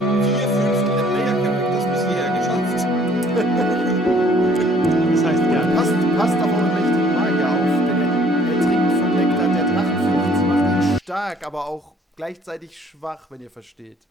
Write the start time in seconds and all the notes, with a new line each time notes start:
Already playing: C#3 G#3 F#4 B4 D5 E5 D6
0.94 F#3 F#5 F#6
1.17 A4
1.32 E4
1.39 B3
2.56 D4
4.06 F#3
4.83 E3
8.61 E4
9.08 G2
10.14 D4